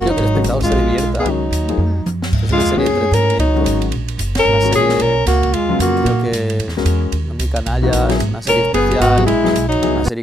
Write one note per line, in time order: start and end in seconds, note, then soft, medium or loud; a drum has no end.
0.00 0.17 F#1 medium
0.00 0.10 A#3 medium
0.00 0.11 F#4 medium
0.07 0.45 F#3 medium
0.07 0.46 D#4 medium
0.07 ride soft
0.17 0.43 G#1 medium
0.17 ride soft
0.34 0.69 D#3 medium
0.34 0.70 G#3 soft
0.34 0.69 C#4 soft
0.34 0.70 F#4 medium
0.44 0.70 A1 medium
0.44 hi-hat pedal medium
0.44 ride medium
0.61 1.13 G#3 medium
0.61 1.12 F4 medium
0.61 kick soft
0.61 ride soft
0.71 0.97 A#1 medium
0.71 ride soft
0.97 1.23 B1 medium
0.97 hi-hat pedal medium
0.97 ride medium
1.15 1.30 B3 medium
1.15 ride soft
1.19 1.32 G#4 medium
1.24 1.50 C#2 medium
1.24 1.40 D#3 soft
1.24 1.40 G#3 soft
1.24 1.40 C#4 soft
1.24 1.40 F#4 soft
1.24 ride soft
1.29 2.07 F#3 medium
1.29 2.08 D#4 medium
1.51 1.77 D#2 medium
1.51 hi-hat pedal medium
1.51 ride medium
1.69 1.78 F3 medium
1.69 1.78 A#3 soft
1.69 1.78 D#4 soft
1.69 1.78 G#4 medium
1.69 ride soft
1.77 2.04 F2 medium
1.77 mid tom soft
2.06 2.31 F#2 medium
2.06 hi-hat pedal soft
2.06 mid tom medium
2.22 snare medium
2.32 2.58 G#2 medium
2.32 kick medium
2.32 crash medium
2.49 2.79 G#3 medium
2.49 2.80 F4 medium
2.49 kick medium
2.49 crash medium
2.59 2.67 F2 medium
2.59 hi-hat pedal medium
2.67 2.76 D#2 medium
2.76 2.84 C#2 medium
2.76 2.85 D#3 medium
2.76 2.85 G#3 medium
2.76 2.86 C#4 medium
2.76 3.13 C#4 medium
2.76 2.86 F#4 medium
2.76 3.15 G#4 medium
2.76 kick medium
2.85 3.11 F#2 medium
2.85 ride medium
3.12 3.37 G#2 medium
3.12 3.39 C#4 medium
3.12 3.39 A#4 medium
3.12 hi-hat pedal soft
3.12 ride medium
3.30 ride soft
3.38 3.64 C#2 medium
3.38 3.89 F#3 medium
3.38 3.89 D#4 medium
3.38 ride medium
3.55 3.90 D#3 medium
3.55 3.91 G#3 medium
3.55 3.91 C#4 medium
3.55 3.91 F#4 medium
3.64 3.90 G#1 medium
3.64 hi-hat pedal medium
3.64 ride medium
3.82 ride soft
3.91 4.18 A#1 medium
3.91 ride soft
4.08 ride soft
4.18 4.44 F#1 medium
4.18 hi-hat pedal medium
4.18 ride medium
4.35 4.72 C#4 medium
4.35 4.72 A#4 loud
4.35 snare medium
4.35 ride medium
4.45 4.72 G#1 medium
4.62 4.97 D#3 medium
4.62 4.97 G#3 medium
4.62 4.98 C#4 medium
4.62 4.98 F#4 medium
4.72 4.99 A#1 medium
4.72 5.02 C#4 medium
4.72 5.03 G#4 loud
4.72 hi-hat pedal medium
4.72 ride medium
4.89 snare medium
4.99 5.25 B1 medium
4.99 5.26 C#4 medium
4.99 5.27 A#4 medium
4.99 ride medium
5.26 5.52 C#2 medium
5.26 5.57 A#3 medium
5.26 5.55 F#4 medium
5.26 snare soft
5.26 hi-hat pedal medium
5.26 ride medium
5.43 kick medium
5.43 ride soft
5.53 5.78 D#2 medium
5.53 5.81 G#3 medium
5.53 5.80 F4 medium
5.53 ride medium
5.69 6.04 C#3 medium
5.69 6.04 F#3 medium
5.69 6.04 B3 medium
5.69 6.05 F4 medium
5.79 6.04 F2 medium
5.79 6.30 A#3 medium
5.79 6.30 F#4 medium
5.79 hi-hat pedal medium
5.79 ride medium
6.05 6.31 A#2 medium
6.05 ride medium
6.32 6.58 G#2 medium
6.32 hi-hat pedal medium
6.32 ride medium
6.50 ride soft
6.59 6.67 F#2 medium
6.59 ride medium
6.67 6.76 E2 medium
6.67 snare soft
6.77 6.84 C#2 medium
6.77 7.12 G#3 medium
6.77 7.12 C#4 medium
6.77 7.12 F#4 medium
6.77 7.12 A#4 medium
6.77 snare soft
6.85 7.11 E2 medium
6.85 hi-hat pedal medium
6.85 ride medium
7.12 7.38 D#2 medium
7.12 ride medium
7.39 7.66 C#2 medium
7.39 hi-hat pedal medium
7.39 ride medium
7.56 ride soft
7.66 7.93 B1 medium
7.66 ride medium
7.82 8.08 E3 medium
7.82 8.08 A#3 medium
7.82 8.08 D#4 medium
7.82 8.09 F#4 medium
7.93 8.19 A#1 medium
7.93 hi-hat pedal medium
7.93 ride medium
8.09 8.19 F#3 medium
8.09 8.19 B3 medium
8.09 8.19 E4 medium
8.09 8.19 G#4 medium
8.09 snare soft
8.09 ride soft
8.20 8.35 G#1 medium
8.20 ride medium
8.36 muted upright bass stroke soft
8.45 8.72 E1 medium
8.45 8.72 C#4 medium
8.45 8.73 A#4 loud
8.45 hi-hat pedal medium
8.45 ride medium
8.73 8.99 F#1 medium
8.73 8.99 B3 medium
8.73 8.99 G#4 medium
8.73 ride medium
8.91 ride soft
8.99 9.26 G#1 loud
8.99 9.25 B3 medium
8.99 9.26 F#4 medium
8.99 hi-hat pedal medium
8.99 ride medium
9.17 9.26 F#3 medium
9.17 9.27 B3 medium
9.17 9.27 E4 medium
9.17 9.27 G#4 medium
9.17 ride soft
9.26 9.52 A#1 medium
9.26 9.67 G#3 medium
9.26 9.67 E4 medium
9.26 ride medium
9.43 9.53 F#3 medium
9.43 9.53 B3 medium
9.43 9.53 E4 medium
9.43 9.54 G#4 medium
9.43 snare soft
9.53 9.80 B1 medium
9.53 hi-hat pedal medium
9.53 ride medium
9.68 10.04 F#3 medium
9.68 10.04 D#4 medium
9.68 ride soft
9.80 10.06 C#2 medium
9.80 9.96 F#3 medium
9.80 9.96 B3 medium
9.80 9.96 E4 medium
9.80 9.97 G#4 medium
9.80 ride medium
10.05 10.08 B3 medium